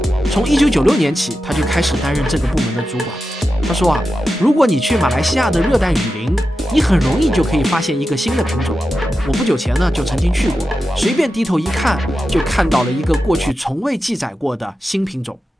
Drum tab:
HH |x--xx-o-x---x-ox|x--xx-o-x---x-ox|x--xx-o-x---x-ox|x--xx-o-x---x-ox|
SD |--o--r--o------r|--o--r--o-r-r---|--o--r--o------r|-----r--o---r---|
BD |o---------------|------o---------|o---------------|------o----o----|

HH |x--xx-o-x---x-ox|x--xx-o-x---x-ox|x--xx-o-x---x-ox|x--xx-o-x---x-ox|
SD |--o--r--o------r|-----r--o---r---|--o--r--o------r|-----r--o---r---|
BD |o---------------|------o----o----|o---------------|------o----o----|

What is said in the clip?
从一九九六年起，他就开始担任这个部门的主管。他说啊，如果你去马来西亚的热带雨林，你很容易就可以发现一个新的品种。我不久前呢就曾经去过，随便低头一看，就看到了一个过去从未记载过的新品种。